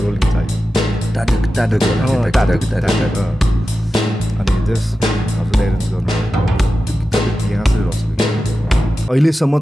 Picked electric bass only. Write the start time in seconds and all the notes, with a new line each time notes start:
Already playing: A1
0.22 A1
0.48 A1
0.75 A1
1.01 A1
1.28 A1
1.54 A1
1.81 A1
2.07 A1
2.34 A1
2.61 A1
2.87 A1
3.14 A1
3.41 A1
3.67 A1
3.94 A2
4.20 A1
4.48 A1
4.73 A1
5.00 A1
5.26 A1
5.54 A1
5.80 A1
6.05 A1
6.33 A1
6.60 A1
6.85 A1
7.12 A1
7.38 A1
7.66 A1
7.92 A1
8.18 A2
8.44 A1
8.72 A1
8.98 A1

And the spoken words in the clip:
रोलिङ चाहियो टाढो टाढोको अनि जस हजुरले एरेन्ज गर्नुभयो। अब त्यो त्यो गीत तपाईँ यहाँसरी रचेको गीत हो। अहिलेसम्म